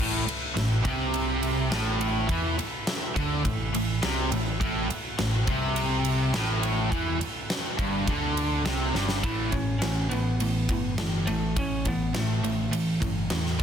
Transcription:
Already playing: tonewheel organ A3
0.00 picked electric bass A1, overdriven electric guitar A2, tonewheel organ E4 B4, crash
0.26 muted overdriven electric guitar stroke, muted distorted electric guitar stroke, muted picked electric bass stroke, ride
0.56 picked electric bass A1, overdriven electric guitar A2, snare, ride
0.83 picked electric bass C2, overdriven electric guitar C3, kick, ride
1.14 ride
1.43 ride
1.70 picked electric bass A1, overdriven electric guitar A2, snare, ride
2.01 ride
2.28 picked electric bass E2, overdriven electric guitar E3, kick, ride
2.57 muted picked electric bass stroke, muted overdriven electric guitar stroke, muted distorted electric guitar stroke, ride
2.87 snare, ride
3.16 picked electric bass D2, overdriven electric guitar D3, kick, ride
3.45 picked electric bass A1, overdriven electric guitar A2, kick, ride
3.74 picked electric bass A1, overdriven electric guitar A2, ride
4.03 picked electric bass C2, overdriven electric guitar C3, snare, ride
4.32 picked electric bass A1, overdriven electric guitar A2, ride
4.60 picked electric bass A1, overdriven electric guitar A2, tonewheel organ F#4, kick, ride
4.89 muted distorted electric guitar stroke, muted overdriven electric guitar stroke, muted picked electric bass stroke, ride
5.19 picked electric bass A1, overdriven electric guitar A2, snare, ride
5.47 picked electric bass C2, overdriven electric guitar C3, kick, ride
5.76 ride
6.05 ride
6.33 picked electric bass A1, overdriven electric guitar A2, snare, ride
6.63 ride
6.92 picked electric bass E2, overdriven electric guitar E3, kick, ride
7.21 muted picked electric bass stroke, muted distorted electric guitar stroke, muted overdriven electric guitar stroke, ride
7.50 snare, ride
7.79 picked electric bass G1, overdriven electric guitar G2, kick, ride
8.07 picked electric bass D2, overdriven electric guitar D3, kick, ride
8.37 ride
8.65 picked electric bass C2, overdriven electric guitar C3, snare, ride
8.93 picked electric bass G1, overdriven electric guitar G2, snare
9.09 snare
9.23 picked electric bass A1, overdriven electric guitar A2 E3 A3, lead electric guitar E4, kick, ride
9.51 picked electric bass A1, overdriven electric guitar A2 E3, lead electric guitar C#4, kick, ride
9.79 picked electric bass A1, overdriven electric guitar A2 E3, lead electric guitar C#4, snare, ride
10.09 picked electric bass A1, overdriven electric guitar A2 E3, lead electric guitar B3, ride
10.40 picked electric bass A1, overdriven electric guitar A2 E3, ride
10.69 picked electric bass G1, overdriven electric guitar A2 E3, kick, ride
10.98 picked electric bass G1, overdriven electric guitar A2 E3, snare, ride
11.27 picked electric bass A1, overdriven electric guitar A2 E3, lead electric guitar A3, ride
11.56 picked electric bass A1, overdriven electric guitar A2 E3, lead electric guitar C#4, kick, ride
11.85 picked electric bass A1, overdriven electric guitar A2 E3, lead electric guitar B3, kick, ride
12.13 picked electric bass A1, overdriven electric guitar A2 E3, snare, ride
12.18 lead electric guitar A3
12.43 picked electric bass A1, overdriven electric guitar A2 E3, ride
12.71 picked electric bass A1, overdriven electric guitar A2 E3, ride
13.00 picked electric bass G1, overdriven electric guitar A2 E3, kick, ride
13.30 picked electric bass E2, overdriven electric guitar A2 E3, snare, ride
13.46 snare
13.59 overdriven electric guitar D3

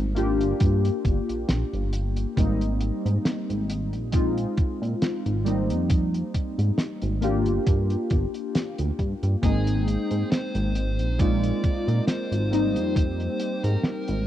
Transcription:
Already playing: analog synth bass G#1, synth keys G3 A#3 C4 D#4
0.15 synth keys A#3 D4 F4 G4, closed hi-hat
0.41 analog synth bass G1, closed hi-hat
0.60 analog synth bass G2, kick, closed hi-hat
0.85 closed hi-hat
1.05 analog synth bass G1, kick, closed hi-hat
1.29 analog synth bass A#1, closed hi-hat
1.49 analog synth bass A#1, snare, closed hi-hat
1.73 analog synth bass G1, closed hi-hat
1.93 closed hi-hat
2.16 closed hi-hat
2.36 analog synth bass G#1, synth keys G3 A#3 C4 D#4, kick, closed hi-hat
2.61 closed hi-hat
2.81 closed hi-hat
3.06 analog synth bass G#2, closed hi-hat
3.25 snare, closed hi-hat
3.50 analog synth bass G#1, closed hi-hat
3.70 closed hi-hat
3.93 analog synth bass A#1, closed hi-hat
4.12 synth keys G#3 C4 D#4 F4, kick, closed hi-hat
4.38 closed hi-hat
4.58 kick, closed hi-hat
4.82 analog synth bass A#2, closed hi-hat
5.02 snare, closed hi-hat
5.26 analog synth bass G#1, closed hi-hat
5.44 synth keys G3 A#3 C4 D#4, closed hi-hat
5.70 analog synth bass F2, closed hi-hat
5.90 kick, closed hi-hat
6.14 closed hi-hat
6.34 kick, closed hi-hat
6.58 analog synth bass G#2, closed hi-hat
6.78 snare, closed hi-hat
7.02 analog synth bass G#1, closed hi-hat
7.21 synth keys A#3 D4 F4 G4, closed hi-hat
7.46 analog synth bass G1, closed hi-hat
7.66 analog synth bass G2, kick, closed hi-hat
7.90 closed hi-hat
8.10 analog synth bass G1, kick, closed hi-hat
8.34 closed hi-hat
8.55 snare, closed hi-hat
8.78 analog synth bass D2, closed hi-hat
8.99 analog synth bass G2, kick, closed hi-hat
9.23 analog synth bass G2, closed hi-hat
9.41 analog synth bass G#1, synth keys G#3 A#3 C4 D#4, analog synth pad C4 G5, lead electric guitar G#4, kick, closed hi-hat
9.67 closed hi-hat
9.88 closed hi-hat
10.11 analog synth bass G#2, closed hi-hat
10.32 lead electric guitar C5, snare, closed hi-hat
10.55 analog synth bass G#1, closed hi-hat
10.76 closed hi-hat
10.99 analog synth bass A#1, closed hi-hat
11.18 synth keys G#3 C4 D#4 F4, analog synth pad A#3 D#4, lead electric guitar D5, kick, closed hi-hat
11.43 closed hi-hat
11.64 kick, closed hi-hat
11.88 analog synth bass A#2, closed hi-hat
12.07 lead electric guitar C5, snare, closed hi-hat
12.32 analog synth bass G#1, closed hi-hat
12.50 synth keys G3 A#3 C4 D#4, analog synth pad C4 G4, closed hi-hat
12.76 analog synth bass F2, closed hi-hat
12.96 lead electric guitar C5, kick, closed hi-hat
13.20 closed hi-hat
13.40 closed hi-hat
13.64 analog synth bass G#2, lead electric guitar A#4, closed hi-hat
13.83 snare, closed hi-hat
14.08 analog synth bass G#1, closed hi-hat

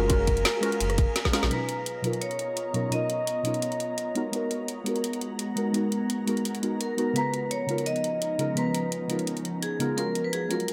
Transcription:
Already playing: sub bass F#1, synth stab G#3 C#4 F4 F#4 A#4, ambient pad G#4 F5 A#5, vibraphone A#4
0.07 synth stab G#3 C#4 F4 F#4, kick, closed hi-hat, ride bell
0.12 synth stab A#4
0.27 kick, closed hi-hat, ride bell
0.37 closed hi-hat
0.45 snare, closed hi-hat, ride bell
0.61 synth stab G#3 C#4 F4 F#4, cross-stick, closed hi-hat, ride bell
0.65 synth stab A#4
0.72 closed hi-hat
0.80 sub bass F#1, closed hi-hat, ride bell
0.90 cross-stick, closed hi-hat
0.98 kick, closed hi-hat, ride bell
1.16 snare, closed hi-hat, ride bell
1.25 kick, snare
1.32 synth stab G#3 C#4 F4 F#4 A#4, snare, open hi-hat, ride bell
1.43 sub bass A#1, snare
1.49 synth stab B2 F#3 C#4 D#4 F4, ambient pad B3 F4 C#5 D#5 A#5, vibraphone B4, closed hi-hat
1.53 synth stab A#5
1.69 closed hi-hat
1.86 closed hi-hat
2.02 synth stab B2 F#3 C#4 D#4 F4, closed hi-hat
2.06 synth stab A#4
2.13 closed hi-hat
2.21 vibraphone C#5, closed hi-hat
2.31 closed hi-hat
2.39 closed hi-hat
2.57 closed hi-hat
2.73 synth stab B2 F#3 C#4 D#4 F4 A#4, closed hi-hat
2.90 synth stab B2 F#3 C#4 D#4 F4, vibraphone D#5, closed hi-hat
2.94 synth stab A#4
3.10 closed hi-hat
3.27 closed hi-hat
3.43 synth stab B2 F#3 C#4 D#4 F4, closed hi-hat
3.47 synth stab A#4
3.54 closed hi-hat
3.62 closed hi-hat
3.72 closed hi-hat
3.80 closed hi-hat
3.98 closed hi-hat
4.14 synth stab G#3 B3 D#4 F#4 A#4, ambient pad G#3 F#4 A#5, closed hi-hat
4.31 synth stab G#3 B3 D#4 F#4, closed hi-hat
4.36 synth stab A#4
4.51 closed hi-hat
4.68 closed hi-hat
4.84 synth stab G#3 B3 D#4 F#4, closed hi-hat
4.89 synth stab A#4
4.96 closed hi-hat
5.04 closed hi-hat
5.13 closed hi-hat
5.21 closed hi-hat
5.39 closed hi-hat
5.56 synth stab G#3 B3 D#4 F#4 A#4, closed hi-hat
5.72 synth stab G#3 B3 D#4 F#4, closed hi-hat
5.77 synth stab A#4
5.92 closed hi-hat
6.10 closed hi-hat
6.26 synth stab G#3 B3 D#4 F#4 A#4, closed hi-hat
6.37 closed hi-hat
6.45 closed hi-hat
6.55 closed hi-hat
6.62 synth stab G#3 B3 D#4 F#4 A#4, closed hi-hat
6.81 vibraphone A#4, closed hi-hat
6.97 synth stab G#3 B3 D#4 F#4 A#4, closed hi-hat
7.13 synth stab C#3 G#3 B3 D#4 F4, ambient pad F3 C#4 D#4, vibraphone B4, closed hi-hat
7.18 synth stab A#5
7.34 closed hi-hat
7.51 vibraphone C#5, closed hi-hat
7.66 synth stab C#3 G#3 B3 D#4 F4, closed hi-hat
7.71 synth stab A#4
7.78 closed hi-hat
7.86 vibraphone D#5, closed hi-hat
7.96 closed hi-hat
8.04 closed hi-hat
8.22 closed hi-hat
8.38 synth stab C#3 G#3 B3 D#4 F4 A#4, closed hi-hat
8.54 synth stab C#3 G#3 B3 D#4 F4, vibraphone B4, closed hi-hat
8.59 synth stab A#5
8.75 closed hi-hat
8.92 closed hi-hat
9.07 synth stab C#3 G#3 B3 D#4 F4, closed hi-hat
9.12 synth stab A#4
9.19 closed hi-hat
9.27 closed hi-hat
9.37 closed hi-hat
9.45 closed hi-hat
9.62 vibraphone G#4, closed hi-hat
9.79 synth stab C#3 G#3 B3 D#4 F4 A#4, closed hi-hat
9.95 ambient pad F#3 G#4 A#4 F5, synth stab G#3 C#4 F4 F#4, vibraphone A#4, closed hi-hat
10.00 synth stab A#4
10.15 closed hi-hat
10.25 vibraphone B4
10.33 vibraphone G#4, closed hi-hat
10.48 synth stab G#3 C#4 F4 F#4, vibraphone A#4, closed hi-hat
10.53 synth stab A#4
10.60 closed hi-hat
10.68 closed hi-hat

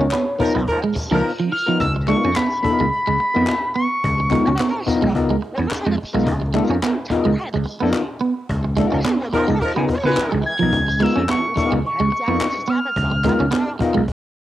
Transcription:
Already playing: analog synth lead C#5
0.01 clean electric guitar C#4
0.11 clean electric guitar B3, cajon slap, clap
0.39 horn section F3 D#4 A#4, clean electric guitar B3 D#4 F4 A#4, muted slap bass stroke, muted clean electric guitar stroke, cajon bass
0.55 slap bass B1, clean electric guitar B3
0.68 horn section F3 D#4 A#4, cajon bass, cajon slap
0.84 clean electric guitar G#3
0.95 muted clean electric guitar stroke, muted slap bass stroke, cajon bass
1.11 slap bass C#2, clean electric guitar F3 B3 D#4 F4 A#4, horn section F3 D#4 A#4
1.40 clean electric guitar F3
1.52 analog synth lead F6, muted clean electric guitar stroke
1.66 clean electric guitar F3 B3 D#4 F4 A#4
1.80 slap bass C#2, analog synth lead E6, cajon bass
1.96 muted clean electric guitar stroke
2.07 clean electric guitar G#3 B3 D#4 F4 A#4, analog synth lead C#6, cajon slap, clap
2.24 slap bass F2, clean electric guitar C#4
2.35 clean electric guitar B3, analog synth lead B5, cajon slap, clap
2.62 clean electric guitar B3 D#4 F4 A#4, analog synth lead B5, muted clean electric guitar stroke, muted slap bass stroke, cajon bass
2.80 slap bass C#2, clean electric guitar G#3
2.90 analog synth lead B5, cajon slap
3.07 slap bass C#2, clean electric guitar G#3
3.19 muted clean electric guitar stroke, cajon slap
3.34 slap bass F2, clean electric guitar B3 D#4 F4 A#4
3.47 cajon slap, clap
3.74 clean electric guitar B3, analog synth lead C#6, cajon slap
4.04 slap bass C#2, cajon bass
4.20 muted clean electric guitar stroke
4.30 clean electric guitar G#3 B3 D#4 F4 A#4, cajon bass, clap
4.47 slap bass C#2, clean electric guitar C#4
4.59 clean electric guitar B3, cajon slap, clap
4.86 clean electric guitar B3 D#4 F4 A#4, muted clean electric guitar stroke, muted slap bass stroke, cajon bass
5.02 slap bass B1, clean electric guitar G#3
5.15 slap bass C#2, clean electric guitar B3 D#4 F4 A#4, cajon bass, cajon slap
5.31 clean electric guitar G#3
5.42 muted clean electric guitar stroke, cajon slap
5.58 slap bass E2, clean electric guitar B3
5.71 muted slap bass stroke, cajon slap, clap
5.86 slap bass F2, clean electric guitar G#3
5.98 muted clean electric guitar stroke, cajon slap
6.14 slap bass B1, clean electric guitar G#3 B3 D#4 F4 A#4
6.27 slap bass C#2, cajon bass
6.42 muted clean electric guitar stroke
6.54 clean electric guitar G#3 B3 D#4 F4 A#4, cajon slap, clap
6.69 slap bass F2, clean electric guitar C#4
6.83 clean electric guitar B3, cajon slap, clap
7.10 clean electric guitar B3 D#4 F4 A#4, muted clean electric guitar stroke, muted slap bass stroke, cajon bass
7.25 slap bass C#2, clean electric guitar G#3
7.37 cajon slap
7.54 slap bass C#2, clean electric guitar G#3
7.65 muted clean electric guitar stroke, cajon slap
7.80 slap bass F2, clean electric guitar B3 D#4 F4 A#4
7.93 cajon slap, clap
8.21 clean electric guitar B3, cajon slap
8.49 slap bass C#2, cajon bass
8.65 muted clean electric guitar stroke
8.77 clean electric guitar G#3 B3 D#4 F4 A#4, cajon bass, clap
8.92 slap bass C#2, clean electric guitar C#4
9.05 clean electric guitar B3, cajon slap, clap
9.33 horn section F3 D#4 A#4, clean electric guitar B3 D#4 F4 A#4, muted clean electric guitar stroke, muted slap bass stroke, cajon bass
9.48 slap bass C#2, clean electric guitar G#3
9.61 horn section F3 D#4 A#4, muted slap bass stroke, cajon bass, cajon slap
9.76 slap bass C#3, clean electric guitar B3 D#4 F4 A#4
9.89 muted clean electric guitar stroke, cajon bass
10.04 slap bass C#3, horn section G#3 F4 B4, clean electric guitar B3 D#4 F4 A#4
10.17 muted slap bass stroke, cajon slap, clap
10.32 slap bass C#2, clean electric guitar G#3
10.44 analog synth lead G#6, muted clean electric guitar stroke
10.59 slap bass B1, clean electric guitar F3 B3 D#4 F4 A#4
10.73 slap bass C#2, cajon bass
10.88 muted clean electric guitar stroke
11.00 clean electric guitar G#3 B3 D#4 F4 A#4, analog synth lead E6, cajon slap, clap
11.16 slap bass F2, clean electric guitar C#4
11.29 clean electric guitar B3, analog synth lead C#6, cajon slap, clap
11.56 clean electric guitar B3 D#4 F4 A#4, analog synth lead C#6, muted clean electric guitar stroke, muted slap bass stroke, cajon bass
11.72 slap bass C#2, clean electric guitar G#3
11.85 analog synth lead C#6, cajon slap
12.00 slap bass C#2, clean electric guitar G#3
12.12 muted clean electric guitar stroke, cajon slap
12.28 slap bass F2, clean electric guitar B3 D#4 F4 A#4
12.41 cajon slap, clap
12.68 clean electric guitar B3, analog synth lead F6, cajon slap
12.96 slap bass C#2, cajon bass
13.12 muted clean electric guitar stroke
13.24 clean electric guitar G#3 B3 D#4 F4 A#4, cajon bass, clap
13.40 slap bass C#2, clean electric guitar C#4
13.51 clean electric guitar B3, cajon slap, clap
13.79 clean electric guitar B3 D#4 F4 A#4, muted clean electric guitar stroke, muted slap bass stroke, cajon bass
13.94 slap bass B1, clean electric guitar G#3
14.08 cajon bass, cajon slap

